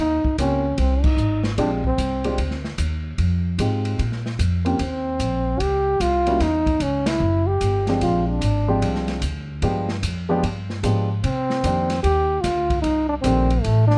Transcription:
0.00 upright bass D#2, trombone D#4
0.24 muted upright bass stroke, kick
0.38 upright bass C#2, grand piano A#3 C4 C#4 F4 G4, trombone C#4, kick, hi-hat pedal, ride
0.78 upright bass C2, trombone C4, kick, ride
1.04 trombone D#4, kick, crash
1.17 upright bass G#1, hi-hat pedal
1.44 snare
1.58 upright bass A#1, grand piano G#3 C4 D4 F4 G4, trombone D4, kick, ride
1.84 trombone C4, kick
1.98 upright bass C2, kick, hi-hat pedal, ride
2.24 grand piano G#3 C4 D4 F4 G4, ride
2.38 upright bass D2, kick, ride
2.51 snare
2.64 snare
2.78 upright bass D#2, kick, hi-hat pedal, ride
3.18 upright bass F2, kick, ride
3.58 upright bass G#2, grand piano G#3 C4 D#4 F4 G4, kick, hi-hat pedal, ride
3.85 ride
3.99 upright bass A#2, kick, ride
4.12 snare
4.26 snare
4.39 upright bass F2, kick, hi-hat pedal, ride
4.65 grand piano A#3 C4 C#4 F4 G4, ride
4.79 upright bass D#2, trombone C4, kick, ride
5.19 upright bass A#1, kick, hi-hat pedal, ride
5.59 upright bass C#2, trombone G4, kick, ride
6.00 upright bass C2, trombone F4, kick, hi-hat pedal, ride
6.27 grand piano G3 A#3 C#4 E4 F#4, ride
6.40 upright bass E2, trombone D#4, kick, snare, ride
6.66 kick, ride
6.80 upright bass C#2, trombone C#4, kick, hi-hat pedal, ride
7.06 trombone E4, snare, ride
7.20 upright bass F#1
7.47 trombone G4
7.61 upright bass G1, kick, hi-hat pedal, ride
7.87 grand piano F3 G#3 C4 D4 G4, snare, ride
8.01 upright bass A#1, trombone F4, kick, ride
8.29 trombone D4
8.41 upright bass G#1, kick, hi-hat pedal, ride
8.68 grand piano F3 G#3 C4 D4 G4
8.82 upright bass C2, kick, ride
8.95 snare
9.08 snare, ride
9.22 upright bass D2, kick, hi-hat pedal, ride
9.62 upright bass G2, grand piano F3 G#3 B3 D4 G4, kick, ride
9.89 snare
10.03 upright bass F2, kick, hi-hat pedal, ride
10.29 grand piano F3 G#3 B3 D4 G4
10.43 upright bass G2, kick, ride
10.70 snare
10.83 upright bass G#2, grand piano F3 G#3 B3 D4 G4, kick, hi-hat pedal, ride
11.23 upright bass C3, trombone C4, kick, ride
11.50 snare
11.63 upright bass F2, grand piano D#3 A#3 C4 D4 G4, kick, hi-hat pedal, ride
11.90 snare, ride
12.03 upright bass D#2, trombone G4, kick, ride
12.41 upright bass D2, trombone F4, kick, snare, hi-hat pedal, ride
12.70 kick, ride
12.82 upright bass C2, trombone D#4, kick, ride
13.09 trombone D4
13.22 upright bass A#1, grand piano D#3 A3 C4 D4 G4, trombone C4, kick, hi-hat pedal, ride
13.50 ride
13.61 upright bass A1, trombone A3, kick, ride
13.87 trombone D4, snare

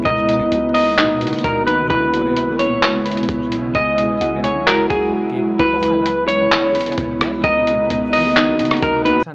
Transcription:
Already playing: ambient pad B3
0.05 808-style bass C#2, ambient pad D#3 A#3 F#4, clean electric guitar D#5, synth keys A#5, kick, closed hi-hat
0.29 closed hi-hat
0.52 808-style bass C#2, synth keys D#5, closed hi-hat
0.74 clean electric guitar D#5, synth keys A#5, open hi-hat
0.98 synth keys D#4, clap, closed hi-hat
1.21 808-style bass C#3, synth keys D#5, closed hi-hat
1.27 closed hi-hat
1.33 closed hi-hat
1.39 closed hi-hat
1.44 808-style bass C#2, clean electric guitar A#4, kick, closed hi-hat
1.67 synth keys D#4, clean electric guitar B4, closed hi-hat
1.90 808-style bass C#2, ambient pad C#3 G#3 B3 E4, synth keys E4, clean electric guitar B4, kick, closed hi-hat
2.14 closed hi-hat
2.37 synth keys B5, closed hi-hat
2.59 synth keys E4, clean electric guitar C#5, closed hi-hat
2.83 clap, closed hi-hat
3.05 synth keys B5, closed hi-hat
3.11 closed hi-hat
3.17 closed hi-hat
3.23 closed hi-hat
3.29 808-style bass C#2, kick, closed hi-hat
3.52 808-style bass B1, closed hi-hat
3.75 808-style bass C#2, ambient pad F#3 G#3 E4, clean electric guitar D#5, synth keys G#5, kick, closed hi-hat
3.98 closed hi-hat
4.21 808-style bass C#2, synth keys F#5, closed hi-hat
4.44 clean electric guitar C#5, synth keys G#5, closed hi-hat
4.67 synth keys F#4, clean electric guitar A#4, clap, closed hi-hat
4.90 808-style bass C#2, clean electric guitar G#4, synth keys F#5, kick, closed hi-hat
5.36 synth keys F#4
5.59 808-style bass C#2, ambient pad C#3 G#3 B3 E4, synth keys E4, clean electric guitar B4, kick, closed hi-hat
5.83 closed hi-hat
6.06 synth keys B5, closed hi-hat
6.28 synth keys E4, clean electric guitar C#5, closed hi-hat
6.52 clap, closed hi-hat
6.75 synth keys B5, closed hi-hat
6.81 closed hi-hat
6.86 closed hi-hat
6.92 closed hi-hat
6.98 808-style bass C#2, kick, closed hi-hat
7.21 cross-stick, closed hi-hat
7.44 808-style bass C#2, ambient pad D#3 A#3 F#4, clean electric guitar D#5, synth keys A#5, kick, closed hi-hat
7.67 closed hi-hat
7.90 808-style bass C#2, synth keys D#5, closed hi-hat
8.13 clean electric guitar D#5, synth keys A#5, open hi-hat
8.36 synth keys D#4, clap, closed hi-hat
8.59 808-style bass C#3, synth keys D#5, closed hi-hat
8.65 closed hi-hat
8.71 cross-stick, closed hi-hat
8.77 closed hi-hat
8.82 808-style bass C#2, clean electric guitar A#4, kick, closed hi-hat
9.05 synth keys D#4, clean electric guitar B4, closed hi-hat

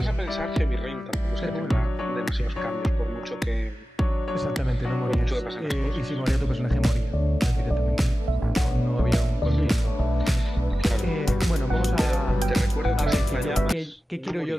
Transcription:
Already playing: grand piano G3 E4 B4
0.27 grand piano G3 E4 D5
0.56 kick
1.13 grand piano G3 E4 D5, finger snap, kick
1.70 grand piano F#3 D4 C#5, kick
1.99 grand piano F#3 D4 C#5
2.28 finger snap, kick
2.56 grand piano F#3 D4 C#5
2.85 kick
3.42 finger snap, kick
3.99 grand piano F#3 D4 C#5, kick
4.27 grand piano F#3 D4 C#5
4.56 finger snap, kick
4.85 grand piano F#3 D4 F#4
5.13 kick
5.70 grand piano F#3 D4 C#5, finger snap, kick
6.27 fingered electric bass B1, grand piano A3 D4 C#5, kick, snare
6.70 fingered electric bass B1, grand piano A3 D4 C#5
6.85 synth pluck D5, kick, snare
7.13 fingered electric bass D2, grand piano A3 D4 C#5, synth pluck D5
7.42 synth pluck F#5, kick, snare
7.56 grand piano A3 D4 C#5
7.70 fingered electric bass B1, grand piano A3 D4 D5, synth pluck D5
7.99 fingered electric bass B2, kick, snare
8.28 fingered electric bass B1, synth pluck E5
8.42 fingered electric bass A1
8.56 grand piano A3 D4 C#5, synth pluck F#5, kick, snare
8.99 fingered electric bass B1, grand piano A3 D4 C#5
9.13 synth pluck E5, kick, snare
9.42 fingered electric bass D2, grand piano A3 D4 D5, synth pluck D5
9.70 kick, snare
9.84 grand piano A3 D4 C#5
9.99 fingered electric bass B1, grand piano A3 D4 E5
10.27 fingered electric bass B2, kick, snare
10.56 fingered electric bass B1
10.71 fingered electric bass F#1
10.84 fingered electric bass G1, grand piano G3 F#4 B4, kick, snare
10.99 closed hi-hat
11.27 fingered electric bass G1, grand piano G3 F#4 B4, closed hi-hat
11.42 kick, snare
11.56 closed hi-hat
11.70 fingered electric bass A1, grand piano G3 F#4 B4, synth pluck F#5
11.84 closed hi-hat
11.99 synth pluck A5, kick, snare
12.13 grand piano G3 F#4 B4, closed hi-hat
12.27 fingered electric bass G1, grand piano F#3 G3 B4
12.42 synth pluck G5, closed hi-hat
12.56 fingered electric bass G2, kick, snare
12.70 closed hi-hat
12.85 fingered electric bass A1, synth pluck F#5
12.99 fingered electric bass F#1, closed hi-hat
13.06 synth pluck E5
13.13 fingered electric bass G1, grand piano G3 F#4 B4, synth pluck D5, kick, snare, shaker
13.27 closed hi-hat, shaker
13.42 shaker
13.56 fingered electric bass G1, grand piano G3 F#4 B4, synth pluck E5, closed hi-hat, shaker

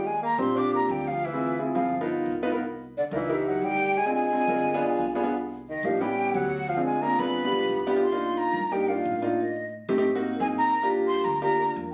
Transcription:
Already playing: upright bass D#2
0.05 tenor saxophone G#3, flute G#5
0.22 tenor saxophone A#3, flute A#5
0.38 upright bass A#1, grand piano C4 D4 F4 G4, tenor saxophone C4, flute C6
0.55 grand piano C4 D4 F4 G4, tenor saxophone D4, flute D6
0.74 tenor saxophone A#3, flute A#5
0.89 upright bass D2, tenor saxophone G3, flute G5
1.07 tenor saxophone F3, flute F5
1.25 tenor saxophone E3, flute E5
1.33 grand piano C4 E4 F4 G#4
1.59 grand piano C4 E4 F4 G#4
1.75 upright bass G1, tenor saxophone F3, grand piano C4 E4 F4 G#4, flute F5
2.01 grand piano B3 D#4 F4 A#4
2.26 upright bass C2
2.43 grand piano B3 D#4 F4 B4
2.52 grand piano B3 D#4 F4 A#4
2.97 tenor saxophone D3, flute D5
3.11 upright bass C#2, tenor saxophone E3, grand piano D4 D#4 F4 A#4, flute E5
3.29 grand piano D#4 E4 G4 A#4
3.46 tenor saxophone F#3, flute F#5
3.62 upright bass D2, tenor saxophone G3, flute G5
3.97 tenor saxophone G#3, flute G#5
4.06 grand piano C4 D4 F4 G#4
4.14 tenor saxophone G#3, flute G#5
4.33 grand piano C4 D4 F4 G#4
4.47 upright bass G1, grand piano C4 D4 F4 A#4
4.74 grand piano B3 D4 F4 G#4
4.81 upright bass B1, grand piano D5
4.99 upright bass C2, grand piano F5
5.15 grand piano B3 D4 F4 G#4 G#5
5.23 grand piano B3 D4 F4 G#4
5.69 tenor saxophone D#3, flute D#5
5.83 upright bass A1, tenor saxophone F3, grand piano A#3 D4 D#4 G4, flute F5
6.01 tenor saxophone G3, grand piano B3 C#4 E4 G4, flute G5
6.34 upright bass D2, tenor saxophone F#3, flute F#5
6.68 tenor saxophone F3, flute F5
6.77 grand piano C4 D4 F4 G#4
6.85 tenor saxophone G#3, flute G#5
7.02 tenor saxophone A#3, grand piano C4 D4 F4 G#4, flute A#5
7.19 upright bass G1, tenor saxophone B3, grand piano C4 D4 F4 G#4, flute B5
7.45 grand piano B3 D4 F4 G4
7.52 upright bass B1
7.69 upright bass C2
7.86 grand piano B3 D4 F4 G4
7.96 grand piano B3 D4 F4 G4
8.03 flute C6
8.12 grand piano A#3 D4 D#4 F4
8.38 flute A#5
8.53 upright bass G2
8.72 grand piano A#3 D4 D#4 G4, flute G5
8.89 grand piano A#3 D4 D#4 F4, flute F5
9.05 upright bass A2
9.22 grand piano A#3 D4 D#4 F4
9.40 flute D#5
9.89 upright bass G#2, grand piano A3 C4 D#4 G4
9.98 grand piano A3 C4 D#4 G4
10.15 grand piano A#3 C4 D#4 F#4
10.40 upright bass G2, grand piano A#3 C4 D#4 G#4, flute G#5
10.58 flute A#5
10.83 grand piano A#3 D4 F4 G4
11.07 flute C6
11.24 upright bass D2, flute A#5
11.42 grand piano A#3 D4 F4 G4, flute A#5
11.59 grand piano A#3 D4 F4 A#4
11.76 upright bass F2

